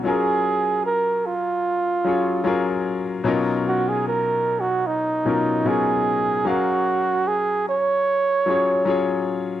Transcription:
0.03 1.37 F#3 medium
0.03 1.38 C#4 medium
0.03 1.38 F4 medium
0.03 1.39 G#4 medium
0.03 0.82 G#4 medium
0.08 1.39 A#4 medium
0.86 1.27 A#4 medium
1.26 2.86 F4 medium
2.04 2.38 F#3 medium
2.04 2.39 C#4 soft
2.04 2.39 F4 soft
2.04 2.40 G#4 medium
2.04 2.40 C#5 medium
2.44 3.12 F#3 medium
2.44 3.12 C#4 medium
2.44 3.13 F4 medium
2.44 3.13 G#4 medium
2.44 3.14 A#4 medium
3.24 4.58 B2 medium
3.24 4.58 F#3 medium
3.24 4.58 C#4 medium
3.24 4.59 D#4 medium
3.24 4.59 F4 medium
3.24 4.60 A#4 medium
3.68 3.90 F#4 medium
3.89 4.06 G#4 medium
4.07 4.61 A#4 medium
4.60 4.88 F#4 medium
4.87 5.69 D#4 medium
5.25 5.59 B2 medium
5.25 5.59 F#3 soft
5.25 5.59 C#4 soft
5.25 5.60 D#4 soft
5.25 5.60 F4 soft
5.25 5.61 A#4 medium
5.65 6.33 B2 medium
5.65 6.33 F#3 medium
5.65 6.33 C#4 medium
5.65 6.34 D#4 medium
5.65 6.34 F4 medium
5.65 6.49 G#4 medium
5.65 6.34 A#4 medium
6.45 7.79 F#3 medium
6.45 7.79 C#4 medium
6.45 7.29 F#4 medium
6.45 7.80 G#4 medium
6.45 7.80 F5 medium
6.49 7.81 A#4 medium
7.28 7.67 G#4 medium
7.69 9.24 C#5 loud
8.46 8.80 F#3 medium
8.46 8.80 C#4 soft
8.46 8.81 F4 medium
8.46 8.81 G#4 soft
8.50 8.82 C#5 medium
8.85 9.53 F#3 medium
8.85 9.53 C#4 medium
8.85 9.54 F4 medium
8.85 9.55 G#4 medium
8.89 9.55 C#5 medium

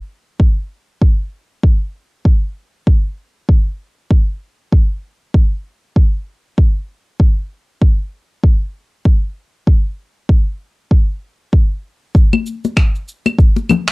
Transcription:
0.40 kick medium
1.02 kick medium
1.63 kick medium
2.25 kick medium
2.87 kick medium
3.49 kick medium
4.11 kick medium
4.72 kick medium
5.34 kick medium
5.96 kick medium
6.58 kick medium
7.20 kick medium
7.82 kick medium
8.44 kick medium
9.05 kick medium
9.67 kick medium
10.29 kick medium
10.91 kick medium
11.53 kick medium
12.15 kick loud
12.15 shaker soft
12.33 high conga medium
12.33 claves medium
12.46 shaker medium
12.65 muted conga soft
12.65 shaker soft
12.77 finger snap medium
12.77 kick loud
12.77 claves medium
12.77 shaker soft
12.95 shaker soft
13.08 shaker medium
13.26 muted conga medium
13.26 claves medium
13.26 shaker soft
13.39 kick loud
13.39 shaker soft
13.56 muted conga soft
13.56 shaker soft
13.69 high conga medium
13.69 low conga medium
13.69 claves medium
13.69 shaker medium
13.88 finger snap medium
13.88 shaker soft

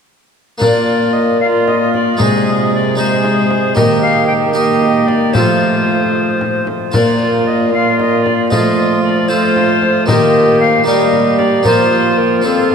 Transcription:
0.58 2.13 A#3 soft
0.58 2.14 D4 soft
0.58 2.14 F4 soft
0.58 1.36 F4 soft
0.58 1.14 D5 medium
0.58 frame drum medium
0.62 2.15 A#2 soft
0.62 1.37 A#3 soft
1.12 1.40 D#5 medium
1.40 2.21 A#3 medium
1.40 1.80 F4 medium
1.40 1.46 F5 medium
1.66 1.92 D#5 medium
1.66 frame drum soft
1.80 2.20 F4 medium
1.93 2.19 D5 medium
1.93 frame drum soft
2.17 3.73 C3 medium
2.17 3.74 C3 medium
2.17 2.94 G#3 soft
2.17 2.97 G#3 medium
2.17 2.95 D#4 soft
2.17 2.97 G#4 medium
2.17 2.95 G#4 soft
2.17 2.71 D#5 medium
2.17 frame drum medium
2.74 2.97 D5 medium
2.96 3.73 G#3 soft
2.96 3.79 G#3 medium
2.96 3.73 D#4 soft
2.96 3.77 G#4 medium
2.96 3.74 G#4 soft
2.96 3.75 C5 medium
3.24 frame drum soft
3.50 frame drum soft
3.75 5.31 D#3 medium
3.75 5.32 D#3 medium
3.75 4.55 A#3 medium
3.75 4.52 D#4 soft
3.75 4.54 G4 medium
3.75 4.52 A#4 soft
3.75 4.01 D#5 medium
3.75 frame drum medium
4.02 4.26 F5 medium
4.26 4.32 G5 medium
4.54 5.33 A#3 medium
4.54 5.32 D#4 soft
4.54 5.39 G4 medium
4.54 5.32 A#4 soft
4.54 5.08 D#5 medium
4.82 frame drum soft
5.07 5.34 D5 medium
5.07 frame drum soft
5.33 6.66 F3 medium
5.33 6.65 F3 soft
5.33 6.66 A3 medium
5.33 6.90 F4 soft
5.33 6.90 A4 soft
5.33 6.67 C5 medium
5.33 frame drum medium
5.37 6.75 F4 medium
6.41 frame drum soft
6.67 frame drum soft
6.92 8.48 A#2 soft
6.92 8.53 A#2 medium
6.92 7.70 A#3 medium
6.92 8.47 F4 soft
6.92 8.47 A#4 soft
6.92 7.48 D5 medium
6.92 frame drum medium
6.96 7.70 F4 soft
7.47 7.72 D#5 medium
7.72 8.54 A#3 medium
7.72 8.50 F4 medium
7.72 7.98 F5 medium
7.98 8.24 D#5 medium
7.98 frame drum soft
8.23 8.48 D5 medium
8.23 frame drum soft
8.49 10.08 F3 medium
8.49 9.31 A3 medium
8.49 9.27 F4 soft
8.49 9.29 F4 medium
8.49 9.28 A4 soft
8.49 9.02 D#5 medium
8.49 frame drum medium
8.53 10.05 F3 soft
9.02 9.30 D5 medium
9.28 10.05 F4 soft
9.28 10.07 F4 medium
9.28 10.06 A4 soft
9.28 10.06 C5 medium
9.32 10.08 A3 medium
9.56 frame drum soft
9.82 frame drum soft
10.06 10.83 D#3 medium
10.06 10.84 D#3 medium
10.06 10.83 A#3 soft
10.06 10.83 A#3 medium
10.06 10.84 G4 soft
10.06 10.83 G4 medium
10.06 10.85 A#4 soft
10.06 10.59 D#5 medium
10.06 frame drum medium
10.60 10.85 F5 medium
10.84 11.65 G3 medium
10.84 11.62 A#3 soft
10.84 11.64 A#3 medium
10.84 11.63 G4 soft
10.84 11.68 G4 medium
10.84 11.64 A#4 soft
10.84 11.40 D#5 medium
10.88 11.63 G3 soft
11.13 frame drum soft
11.38 11.65 D5 medium
11.38 frame drum soft
11.63 12.44 F3 medium
11.63 12.42 A#3 soft
11.63 12.44 A#3 medium
11.63 12.41 F4 soft
11.63 12.45 F4 medium
11.63 12.43 A#4 soft
11.63 12.19 C5 medium
11.63 frame drum medium
11.67 12.42 F3 soft
12.17 12.46 A#4 medium
12.42 12.74 F3 medium
12.42 12.74 F3 soft
12.42 12.74 C4 soft
12.42 12.74 C4 medium
12.42 12.74 F4 soft
12.42 12.74 A4 medium

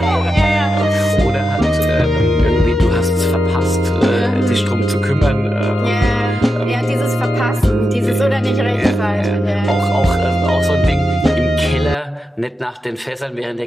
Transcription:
0.00 0.33 F2 medium
0.00 0.26 D#4 medium
0.00 2.74 D#4 medium
0.00 0.26 G4 soft
0.00 0.26 A#4 soft
0.00 2.74 A#4 medium
0.00 2.75 C5 medium
0.00 0.27 D5 medium
0.00 0.39 G5 medium
0.35 1.54 G2 medium
0.35 0.66 D#4 soft
0.35 0.67 G4 soft
0.35 0.67 A#4 soft
0.35 0.67 D5 medium
0.35 kick medium
0.35 closed hi-hat medium
0.43 0.79 F5 medium
0.76 1.07 D#4 medium
0.76 1.07 G4 soft
0.76 1.07 A#4 soft
0.76 1.08 D6 medium
0.76 closed hi-hat medium
0.83 1.19 D#5 medium
1.18 1.48 D#4 soft
1.18 1.48 G4 soft
1.18 1.48 A#4 soft
1.18 1.48 D5 medium
1.18 1.59 F5 medium
1.18 kick medium
1.18 closed hi-hat medium
1.57 2.76 D#2 medium
1.57 1.88 D#4 medium
1.57 1.88 G4 soft
1.57 1.89 A#4 soft
1.57 1.89 D6 medium
1.57 snare medium
1.64 2.00 D#5 medium
1.98 2.28 D#4 soft
1.98 2.29 G4 soft
1.98 2.29 A#4 soft
1.98 2.29 D5 medium
1.98 mid tom medium
2.04 4.39 A#4 medium
2.20 mid tom medium
2.37 2.68 D#4 soft
2.37 2.68 G4 soft
2.37 2.69 A#4 soft
2.37 2.69 D5 medium
2.37 kick medium
2.60 kick medium
2.77 3.97 F2 medium
2.77 3.08 D#4 medium
2.77 7.60 D#4 medium
2.77 7.59 F4 medium
2.77 3.09 G4 medium
2.77 3.09 G#4 medium
2.77 3.09 C5 medium
2.77 7.59 C5 medium
2.77 kick loud
2.77 closed hi-hat medium
3.17 3.48 D#4 medium
3.17 3.49 G4 medium
3.17 3.49 G#4 medium
3.17 3.49 D5 medium
3.21 closed hi-hat medium
3.57 3.89 D#4 medium
3.57 3.89 G4 medium
3.57 3.89 G#4 medium
3.57 3.90 C5 medium
3.57 closed hi-hat medium
3.98 5.18 G2 medium
3.98 4.29 D#4 medium
3.98 4.29 G4 medium
3.98 4.30 G#4 medium
3.98 4.30 C5 medium
3.98 closed hi-hat medium
4.03 snare loud
4.39 4.70 D#4 medium
4.39 4.70 G4 medium
4.39 4.71 G#4 medium
4.39 4.71 C5 medium
4.39 closed hi-hat medium
4.79 5.10 D#4 medium
4.79 5.11 G4 medium
4.79 5.11 G#4 medium
4.79 5.11 C5 medium
4.79 closed hi-hat medium
5.19 6.39 G#2 medium
5.19 5.50 D#4 medium
5.19 5.51 G4 medium
5.19 5.51 G#4 medium
5.19 5.51 C5 medium
5.19 kick medium
5.19 closed hi-hat medium
5.60 5.91 D#4 medium
5.60 5.91 G4 medium
5.60 5.92 G#4 medium
5.60 5.92 C5 medium
5.60 closed hi-hat medium
6.01 6.31 D#4 medium
6.01 6.32 G4 medium
6.01 6.32 G#4 medium
6.01 6.32 C5 medium
6.01 kick medium
6.01 snare soft
6.01 closed hi-hat medium
6.41 7.59 A#2 medium
6.41 6.72 D#4 medium
6.41 6.72 G4 medium
6.41 6.72 G#4 medium
6.41 6.72 C5 medium
6.41 snare loud
6.41 closed hi-hat medium
6.82 7.12 D#4 medium
6.82 7.12 G4 medium
6.82 7.13 G#4 medium
6.82 7.13 C5 medium
6.82 closed hi-hat medium
7.23 7.53 D#4 medium
7.23 7.53 G4 medium
7.23 7.53 G#4 medium
7.23 7.53 D5 medium
7.23 closed hi-hat medium
7.62 8.80 G#2 medium
7.62 11.95 F3 medium
7.62 11.95 D#4 medium
7.62 7.93 D#4 medium
7.62 11.95 F4 medium
7.62 7.93 G4 medium
7.62 7.93 G#4 medium
7.62 7.94 C5 medium
7.62 kick loud
7.62 closed hi-hat medium
8.02 8.33 D#4 medium
8.02 8.33 G4 medium
8.02 8.33 G#4 medium
8.02 8.34 C5 medium
8.02 closed hi-hat medium
8.43 8.73 D#4 medium
8.43 8.73 G4 medium
8.43 8.74 G#4 medium
8.43 8.74 C5 medium
8.43 closed hi-hat medium
8.82 10.01 G2 medium
8.82 9.13 D#4 medium
8.82 9.13 G4 medium
8.82 9.13 G#4 medium
8.82 9.14 C5 medium
8.82 snare loud
8.82 closed hi-hat medium
9.23 9.54 D#4 medium
9.23 9.54 G4 medium
9.23 9.54 G#4 medium
9.23 9.55 C5 medium
9.23 closed hi-hat medium
9.62 9.93 D#4 medium
9.62 9.94 G4 soft
9.62 9.94 G#4 soft
9.62 9.94 C5 medium
9.62 closed hi-hat medium
9.68 10.05 F5 medium
10.04 11.21 F2 medium
10.04 10.34 D#4 medium
10.04 10.34 G4 soft
10.04 10.34 G#4 soft
10.04 10.35 A#4 medium
10.04 kick medium
10.04 closed hi-hat medium
10.08 10.45 F5 medium
10.42 10.73 D#4 medium
10.42 10.74 G4 soft
10.42 10.74 G#4 soft
10.42 10.74 C5 medium
10.42 closed hi-hat medium
10.48 10.85 D#5 medium
10.81 11.13 D#4 soft
10.81 11.14 G4 soft
10.81 11.14 G#4 soft
10.81 11.14 C5 medium
10.81 kick medium
10.81 closed hi-hat medium
10.88 11.25 F5 medium
11.22 11.95 D#2 medium
11.22 11.53 D#4 medium
11.22 11.54 G4 soft
11.22 11.54 G#4 soft
11.22 11.54 C5 medium
11.22 snare loud
11.22 closed hi-hat medium
11.27 11.65 D#5 medium
11.63 11.94 D#4 medium
11.63 11.94 G#4 soft
11.63 11.95 G#4 medium
11.63 11.95 C5 medium
11.63 11.94 G5 soft
11.63 closed hi-hat medium

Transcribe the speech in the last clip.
Ja, ja. Oder halt äh, ähm, irgendwie, du hast es verpasst, äh, dich drum zu kümmern. Äh, Ja, ja, dieses Verpassen, dieses oder nicht rechtzeitig. Ja, ja. Ja. Auch, auch, äh, auch so ein Ding im Keller, nicht nach den Fässern während der